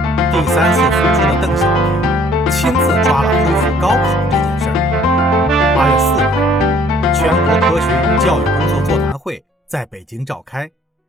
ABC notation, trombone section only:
X:1
M:4/4
L:1/8
Q:1/4=210
K:Ddor
V:1 name="Trombone section" clef=bass
z2 [C,E,] [D,F,] [F,A,] [A,C] [F,A,]2 | [D,G,] [D,F,] [D,F,]4- [D,F,] z | z2 [C,E,] [D,F,] [F,A,] [A,C] [F,A,]2 | [D,G,] [D,F,] [D,F,]4- [D,F,] z |
z2 [F,A,] [A,C]3 [A,D]2 | [A,C]3 [A,C] [B,D]3 z | z2 [C,E,] [D,F,] [F,A,] [A,C] [C,F,]2 | [F,A,] [E,G,] [D,F,]4- [D,F,] z |]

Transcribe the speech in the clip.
第三次复出的邓小平亲自抓了恢复高考这件事儿。八月四日，全国科学与教育工作座谈会在北京召开。